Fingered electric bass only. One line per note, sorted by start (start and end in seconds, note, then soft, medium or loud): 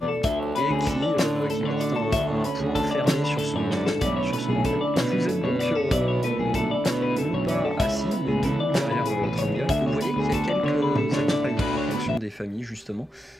0.24 0.51 D2 medium
0.70 0.98 D2 medium
1.17 1.45 D3 medium
1.64 1.92 D3 medium
2.13 2.40 D2 medium
2.60 2.87 D2 medium
3.07 3.34 D3 medium
3.54 3.81 F#2 medium
4.02 4.29 B1 medium
4.48 4.76 B1 medium
4.96 5.23 B2 medium
5.44 5.71 B2 medium
5.91 6.18 B1 medium
6.39 6.66 B1 medium
6.86 7.13 B2 medium
7.33 7.60 B1 medium
7.80 8.07 C#2 medium
8.28 8.55 C#2 medium
8.74 9.02 C#3 medium
9.22 9.49 A1 medium
9.69 9.96 D2 medium
10.16 10.44 D2 medium
10.63 10.91 D3 medium
11.11 11.39 D3 medium
11.59 11.87 D2 medium
12.06 12.17 A1 medium